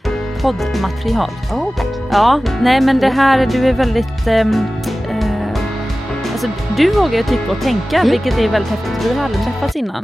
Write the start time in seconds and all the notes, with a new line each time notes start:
0.04 G#1 G#2 G#3 B3 D#4 G#4 D#5 B5, kick, crash
0.39 kick, closed hi-hat
0.58 C#2 G#3 B3 D#4 G#4, closed hi-hat
0.74 snare, closed hi-hat
1.08 B1, kick, closed hi-hat
1.28 snare
1.43 kick, closed hi-hat
1.76 G#1 G#3 B3 D#4 B4, kick, closed hi-hat
2.12 snare, closed hi-hat
2.45 A1 A2 A3 C#4 E4 F#4 E5 A5, kick, closed hi-hat
2.81 closed hi-hat
3.15 closed hi-hat
3.33 A1 A3 C#4 E4 F#4
3.50 snare, closed hi-hat
3.83 C#2, kick, closed hi-hat
4.18 kick, closed hi-hat
4.37 closed hi-hat
4.51 A1 A3 C#4 E4 F#4, closed hi-hat
4.86 G#4 B4, snare, closed hi-hat
5.06 F#4 A4
5.21 F#1 D#4 F#4, kick, closed hi-hat
5.40 C#4 E4
5.55 G#1 G#2 C#3 G#3 C#4 E4 G#4 E5 C#6, kick, closed hi-hat
5.89 G#3 C#4 E4 G#4, kick, clap, closed hi-hat
6.08 B1 G#3 C#4 E4 G#4
6.24 G#3 C#4 E4 G#4, snare, clap, closed hi-hat
6.58 A1 G#3 C#4 E4 G#4, kick, closed hi-hat
6.93 G#2 C#3 G#3 C#4 E4 G#4, kick, closed hi-hat
7.27 G#1 G#3 C#4 E4 G#4, kick, closed hi-hat
7.61 G#3 C#4 E4 G#4, snare, clap, closed hi-hat
7.96 F#1 G#3 C#4 E4 G#4, closed hi-hat
8.30 E1 E3 A3 B3 E4 A4 E5 B5, kick, closed hi-hat
8.65 B3 E4 A4, clap, closed hi-hat
8.84 G#1 A3 B3 E4 A4, closed hi-hat
8.99 E3 B3 E4 A4, snare, clap, closed hi-hat
9.33 F#1 B3 E4 A4 A5, kick, closed hi-hat
9.53 F#5
9.68 E3 B3 E4 A4 E5, kick, closed hi-hat